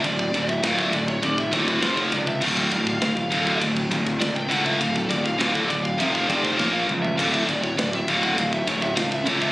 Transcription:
<<
  \new Staff \with { instrumentName = "Lead electric guitar" } { \time 4/4 \key d \minor \tempo 4 = 101 d''8. e''16 f''16 e''16 d''16 cis''16 d''16 e''16 cis''16 b'16 c''16 cis''16 d''16 e''16 | f''2 r4 d''16 g''16 fis''16 e''16 | f''16 a'16 d''16 f''16 f''16 a'16 d''16 f''16 e''16 f''16 d''16 c''16 cis''16 f''16 r16 e''16 | f''16 e''16 d''16 cis''16 d''16 e''16 f''16 fis''16 f''16 e''16 cis''16 e''16 f''16 e''16 cis''16 e''16 | }
  \new Staff \with { instrumentName = "Distorted electric guitar" } { \clef bass \time 4/4 \key d \minor <d, a,>8 <d, a,>8 <d, a, d>8 <d, a,>8 <d, a,>8 <d, a, d>8 <f, c f>8 <f, c>8 | <d, a, d>8 <d, a,>8 <d, a,>8 <d, a, d>8 <d, a,>8 <d, a,>8 <d, a,>8 <d, a, d>8 | <d, a,>8 <d, a,>8 <d, a, d>8 <d, a,>8 <f, c f>8 <f, c f>8 <bes, f bes>8 <bes, f>8 | <d, a, d>8 <d, a,>8 <d, a,>8 <d, a, d>8 <d, a,>8 <d, a,>8 <d, a,>8 <d, a, d>8 | }
  \new Staff \with { instrumentName = "Fingered electric bass" } { \clef bass \time 4/4 \key d \minor d,,8 d,,8 d,,8 d,,8 f,,8 d,,8 f,,8 cis,8 | d,,8 d,,8 d,,8 d,,8 d,,8 d,,8 cis,8 cis,8 | d,,8 d,,8 d,,8 d,,8 f,,8 f,,8 bes,,8 cis,8 | d,,8 d,,8 d,,8 d,,8 d,,8 d,,8 cis,8 cis,8 | }
  \new DrumStaff \with { instrumentName = "Drums" } \drummode { \time 4/4 <bd cymr>16 bd16 <bd cymr>16 bd16 <bd cymr sn>16 bd16 <bd cymr>16 bd16 <bd cymr>16 bd16 <bd cymr>16 bd16 <bd cymr sn>16 bd16 <bd cymr>16 bd16 | <cymc bd>16 bd16 <bd cymr>16 bd16 <bd cymr sn>16 bd16 <bd cymr>16 bd16 <bd cymr>16 bd16 <bd cymr>16 bd16 <bd cymr sn>16 bd16 <bd cymr>16 bd16 | <bd cymr>16 bd16 <bd cymr>16 bd16 <bd cymr sn>16 bd16 <bd cymr>16 bd16 <bd cymr>16 bd16 <bd cymr>16 bd16 <bd sn>8 toml16 tomfh16 | <cymc bd cymr>16 bd16 <bd cymr>16 bd16 <bd cymr sn>16 bd16 <bd cymr>16 bd16 <bd cymr>16 bd16 <bd cymr>16 bd16 <bd cymr sn>16 bd16 <bd cymr>16 bd16 | }
>>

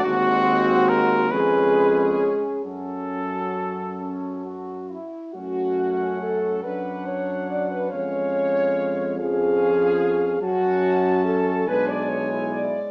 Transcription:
<<
  \new Staff \with { instrumentName = "Cornet" } { \time 6/8 \key fis \minor \tempo 4. = 47 fis'4 ais'8 b'4 r8 | a'2~ a'8 r8 | fis''4. fis''4. | eis''4. eis''4. |
a''4. gis''4. | }
  \new Staff \with { instrumentName = "French horn section" } { \time 6/8 \key fis \minor fis'4. gis'4. | fis'2~ fis'16 r8. | fis'4 a'8 b'8 cis''8 d''16 b'16 | cis''4. gis'4. |
fis'4 a'8 b'16 d''16 cis''8 d''8 | }
  \new Staff \with { instrumentName = "Trombone section" } { \time 6/8 \key fis \minor bis4. cis'4. | cis'4. cis'8 fis'8 e'8 | cis'4. d'4. | cis'4. cis'4. |
cis'4. d'8. e'8. | }
  \new Staff \with { instrumentName = "Trombone" } { \clef bass \time 6/8 \key fis \minor gis4. gis4. | fis2~ fis8 r8 | a4. fis4. | gis4. eis4. |
fis4. gis4. | }
  \new Staff \with { instrumentName = "Tuba" } { \clef bass \time 6/8 \key fis \minor dis,4. eis,4. | fis,2~ fis,8 r8 | fis,4. fis,4. | eis,2. |
fis,4. b,,4. | }
>>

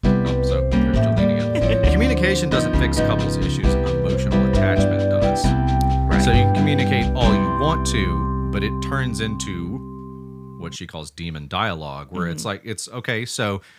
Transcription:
<<
  \new Staff \with { instrumentName = "Vibraphone" } { \time 4/4 \key c \major \tempo 4 = 134 b'4 c''4 e''8 d''4 cis''8 | d''8 c''4 r2 r8 | b'4 c''4 e''8 d''4 g''8~ | g''4. g''2 r8 |
c'''1~ | c'''1 | }
  \new Staff \with { instrumentName = "Nylon-string guitar" } { \time 4/4 \key c \major << { <g b e'>4 r8 <g bes des'>4 <g bes>4 <f c' e'>8~ | <f c' e'>4. <f b ees'>4 <f ces' ees'>4. | <g b e'>4. <g b e'>4 <g b e'>4 <g b e'>8 | <g b e'>4 r8 <g b e'>4 <g b e'>4. |
<c g b e'>1~ | <c g b e'>1 | } \\ { c2 a,2 | d2 des2 | c2 g,2 | c2 g,2 |
r1 | r1 | } >> }
  \new Staff \with { instrumentName = "Upright bass" } { \clef bass \time 4/4 \key c \major c,2 a,,8 e,4 a,,16 r16 | d,2 des,8 aes,,4 des,16 r16 | c,2 g,8 g,4 c,16 r16 | c,2 g,8 g,4 c,16 r16 |
c,1~ | c,1 | }
  \new DrumStaff \with { instrumentName = "Drums" } \drummode { \time 4/4 <bd sn>8 <ss sn>8 sn8 <bd sn>8 <bd ss sn>8 sn8 sn8 <bd sn>8 | <bd ss sn>8 sn8 sn8 <bd ss sn>8 <bd sn>8 sn8 <ss sn>8 <bd sn>8 | <bd sn>8 <ss sn>8 sn8 <bd sn>8 <bd ss sn>8 sn8 sn8 <bd sn>8 | <bd ss sn>8 sn8 sn8 <bd ss sn>8 <bd sn>8 sn8 <ss sn>8 <bd sn>8 |
<bd sn>4 r4 r4 r4 | r4 r4 r4 r4 | }
>>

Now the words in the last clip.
Oh, so there's Jolene again. communication doesn't fix couples' issues, emotional attachment does. Right. So you can communicate all you want to, but it turns into what she calls demon dialogue, where it's like, it's okay, so